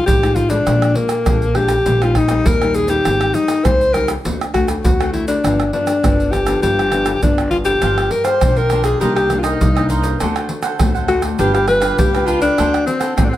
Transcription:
Already playing: F3 G#3 D#4
0.06 A1 C3 G4, pandeiro, shaker, surdo
0.22 F3 G#3 D#4, pandeiro, tamborim, shaker
0.36 F4, pandeiro, shaker
0.50 F3 G#3 D4, pandeiro, shaker
0.66 A#1 A#2, pandeiro, tamborim, shaker, surdo
0.82 pandeiro, tamborim, shaker
0.95 A#3, pandeiro
1.09 pandeiro, tamborim, shaker
1.26 A#1 F2 F3 G#3 D4, pandeiro, tamborim, shaker, surdo
1.42 pandeiro, shaker
1.55 F3 G#3 D4 G4, pandeiro, tamborim
1.68 pandeiro, tamborim, shaker
1.86 A#1 A#2 G3 C4 D#4, pandeiro, shaker, surdo
2.02 G3 C4 D#4 F4, pandeiro, tamborim, shaker
2.15 G3 C4 D#4, pandeiro, tamborim, surdo
2.29 G3 C4 D#4, pandeiro, tamborim, shaker
2.46 D#2 A#2 A#4, pandeiro, shaker, surdo
2.62 G3 C4 D#4, pandeiro, tamborim, shaker
2.74 G#4, pandeiro, shaker
2.88 G3 C4 D#4 G4, pandeiro, shaker
3.05 G#1 G#2, pandeiro, tamborim, shaker, surdo
3.21 pandeiro, tamborim, shaker
3.34 D#4, pandeiro, shaker
3.48 pandeiro, tamborim, shaker
3.65 C#2 D#3 G3 C4 D#4 C5, pandeiro, tamborim, shaker, surdo
3.81 pandeiro, shaker
3.93 G3 C4 D#4 A#4, pandeiro, tamborim, shaker
4.08 pandeiro, tamborim, shaker
4.25 D2 D3 A3 C4 F#4, pandeiro, shaker, surdo
4.41 pandeiro, tamborim, shaker
4.54 A3 C4 F#4, pandeiro, tamborim, surdo
4.68 pandeiro, tamborim, shaker
4.84 D2 F#4, pandeiro, shaker, surdo
5.00 A3 C4 F#4, pandeiro, tamborim, shaker
5.13 E4, pandeiro
5.28 D4, pandeiro, shaker
5.44 G1 G2 F3 B3 D4, pandeiro, tamborim, shaker, surdo
5.60 pandeiro, tamborim, shaker
5.73 F3 B3 D4, pandeiro
5.87 pandeiro, tamborim, shaker
6.03 G1 D3 F3 B3 D4, pandeiro, tamborim, shaker, surdo
6.20 pandeiro, shaker
6.32 G4, pandeiro, tamborim, shaker
6.46 F3 B3 D4, pandeiro, tamborim, shaker
6.63 G1 G2 G4, pandeiro, shaker, surdo
6.79 pandeiro, tamborim, shaker
6.92 F3 B3 D4, pandeiro, tamborim, shaker
7.06 pandeiro, tamborim, shaker
7.22 G1 D3 F3 B3 D4, pandeiro, shaker, surdo
7.38 pandeiro, tamborim, shaker
7.51 F4, pandeiro
7.65 F3 C4 D4 G4, pandeiro, shaker
7.81 G1 G2 D4 G4 C5 F5, pandeiro, tamborim, shaker, surdo
7.98 G4 C5 F5, pandeiro, tamborim, shaker
8.10 A#4, muted cavaquinho stroke, pandeiro
8.24 G4 C5 F5, pandeiro, tamborim, shaker
8.41 B1 D3 F3 C4 D4, pandeiro, tamborim, shaker, surdo
8.56 G4 A#4 C5 F5, pandeiro, shaker
8.69 F3 C4 D4 G4 C5 F5, pandeiro, tamborim, shaker
8.84 G#4, pandeiro, tamborim, shaker
9.00 C2 C3 D#3 A#3 D4 D#4 G4 A#4 C5 D#5, pandeiro, shaker, surdo
9.16 G4 A#4 C5 D#5, pandeiro, tamborim, shaker
9.30 D#3 A#3 D4, muted cavaquinho stroke, pandeiro, tamborim, shaker
9.39 F4 D#5
9.43 D#4 A#4 C5, pandeiro, tamborim, shaker
9.61 C2 G2, pandeiro, shaker, surdo
9.75 D#3 A#3 D4 A#4 C5 D#5, pandeiro, tamborim, shaker
9.89 D#4 A#4 C5 D#5, pandeiro, shaker
10.02 A#4 C5 D#5, pandeiro, shaker
10.20 D2 D3 A3 C4 D4 F#4 A4 C5 F#5, pandeiro, tamborim, shaker, surdo
10.36 A4 C5 F#5, pandeiro, tamborim, shaker
10.49 muted cavaquinho stroke, pandeiro
10.62 A4 C5 F#5, pandeiro, tamborim, shaker
10.79 D2 A2 A3 C4 F#4, pandeiro, tamborim, shaker, surdo
10.95 A4 C5 F#5, pandeiro, shaker
11.08 A3 C4 D4 F#4 A4 C5 F#5, pandeiro, tamborim
11.22 pandeiro, tamborim, shaker
11.38 G1 G3 D4 F4 G4 B4 F5, pandeiro, shaker, surdo
11.54 G4 B4 F5, pandeiro, tamborim, shaker
11.66 D4 F4 B4, muted cavaquinho stroke, pandeiro, tamborim
11.80 D4 F4 G4 B4 F5, pandeiro, tamborim, shaker
11.98 C#2 G4, pandeiro, shaker, surdo
12.13 D4 F4 G4 B4 F5, pandeiro, tamborim, shaker
12.26 D4 F4 G4 B4 F5, pandeiro, shaker
12.41 D4 G4 B4 F5, pandeiro, shaker
12.58 D2 D3 A3 C4 D4 F#4 A4 C5 F#5, pandeiro, tamborim, shaker, surdo
12.73 A4 C5 F#5, pandeiro, tamborim, shaker
12.86 C4, muted cavaquinho stroke, pandeiro, shaker
13.00 A4 C5 F#5, pandeiro, tamborim, shaker
13.16 A1 A2 A3 C4 F#4, pandeiro, tamborim, shaker, surdo
13.25 D4
13.29 C4
13.33 C5 F#5, pandeiro, shaker

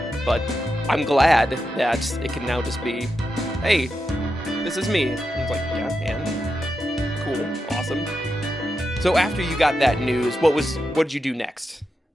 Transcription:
Already playing: G3 C4 E4 B4
0.12 D2 C5, muted clean electric guitar stroke, closed hi-hat
0.30 C4 E4 G4 C5, kick
0.48 G3 C4 E4 B4, snare, closed hi-hat
0.66 A1, muted clean electric guitar stroke, closed hi-hat
0.84 muted clean electric guitar stroke, closed hi-hat
1.02 C4 E4 B4, muted fingered electric bass stroke, closed hi-hat
1.20 C2 C4 E4 G4 A4, kick, closed hi-hat
1.38 muted clean electric guitar stroke, closed hi-hat
1.56 G3 C4 E4 B4, closed hi-hat
1.74 muted clean electric guitar stroke
1.93 D2, snare, closed hi-hat
2.10 C4 E4 B4
2.28 C4 E4 G4 B4, muted clean electric guitar stroke, closed hi-hat
2.47 D2, muted clean electric guitar stroke, closed hi-hat
2.65 muted clean electric guitar stroke, closed hi-hat
2.82 G3 C4 E4 B4
3.01 A1, muted clean electric guitar stroke, snare, closed hi-hat
3.19 C4 E4 G4 B4, kick
3.36 G3 C4 E4 B4, snare, closed hi-hat
3.55 E2, muted clean electric guitar stroke, kick
3.72 muted clean electric guitar stroke, open hi-hat
3.91 C4 E4 B4
4.09 E1 G#3 D4 E4 F#4 G#4 B4, kick, closed hi-hat
4.28 muted clean electric guitar stroke
4.45 G#3 D4 E4 B4 D5, closed hi-hat
4.63 muted clean electric guitar stroke
4.81 G#1, snare, closed hi-hat
4.99 D4 E4 B4
5.17 D4 F#4 G#4 B4 E5, muted clean electric guitar stroke, closed hi-hat
5.35 E1, muted clean electric guitar stroke
5.53 muted clean electric guitar stroke, closed hi-hat
5.71 G#3 D4 E4 B4
5.89 G#1, muted clean electric guitar stroke, closed hi-hat
6.07 D4 F#4 G#4 B4, kick
6.24 G#3 D4 E4 B4, snare, closed hi-hat
6.43 E1, muted clean electric guitar stroke, closed hi-hat
6.61 D5, muted clean electric guitar stroke, closed hi-hat
6.78 D4 E4 B4, muted fingered electric bass stroke, closed hi-hat
6.97 G#1 D4 F#4 G#4 B4, kick, closed hi-hat
7.15 muted clean electric guitar stroke, closed hi-hat
7.33 G#3 D4 E4 B4, closed hi-hat
7.52 muted clean electric guitar stroke, snare
7.70 G#1 D5, snare, closed hi-hat
7.87 D4 E4 B4
8.05 D4 F#4 G#4 B4, muted clean electric guitar stroke, closed hi-hat
8.24 G#1, muted clean electric guitar stroke, closed hi-hat
8.42 D5, muted clean electric guitar stroke, closed hi-hat
8.59 G#3 D4 E4 B4
8.78 E1 B4, muted clean electric guitar stroke, closed hi-hat
8.96 D4 F#4 G#4 B4, kick
9.13 G#3 D4 E4 B4, snare, closed hi-hat
9.32 B1, muted clean electric guitar stroke
9.50 A4, muted clean electric guitar stroke, closed hi-hat
9.68 D4 E4 B4
9.86 A1 G3 C4 E4 G4 B4, kick, closed hi-hat
10.04 muted clean electric guitar stroke
10.22 G3 C4 E4 G4 B4, closed hi-hat
10.40 muted clean electric guitar stroke
10.58 C2, snare, closed hi-hat
10.76 C4 E4 B4
10.95 C4 E4 G4 A4, muted clean electric guitar stroke, closed hi-hat

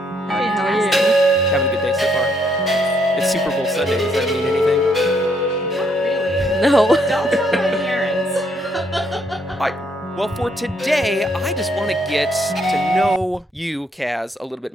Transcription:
Already playing: F#2 C#3 F#3
0.11 F#3
0.30 G#4
0.71 F#3
0.92 C#5
1.35 F#2
1.96 C#3 D#5
2.58 F#3
2.66 E5
3.20 F#3 C#5
3.35 D#5
3.50 C#5
3.64 C#5
3.74 B4
3.81 F#2
3.86 A4
3.98 G#4
4.13 A4
4.21 B4
4.26 A4
4.42 C#3
4.94 B4
5.04 F#3
5.66 F#3
5.72 C#5
6.27 F#2
6.89 C#3
6.97 D5
7.31 C#5
7.52 F#3
7.68 D5
8.02 C#5
8.12 F#3
8.76 F#2
9.36 C#3
10.02 F#3
10.62 F#3
10.80 C#5
11.24 F#2
11.56 D#5
11.86 C#3
12.07 E5
12.49 F#3
12.55 G#5
12.62 F#5
13.10 F#3

